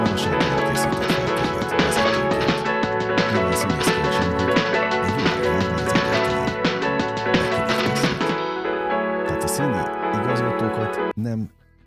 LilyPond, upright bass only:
\new Staff \with { instrumentName = "Upright bass" } { \clef bass \time 4/4 \key fis \minor \tempo 4 = 173 fis,,2.~ fis,,8 a,,8 | fis,,2 cis,4. r8 | a,,2.~ a,,8 cis,8 | a,,2 fis,,2 |
a,,2.~ a,,8 cis,8 | a,,2 fis,,8 cis,4 e,,8 | r1 | r1 | }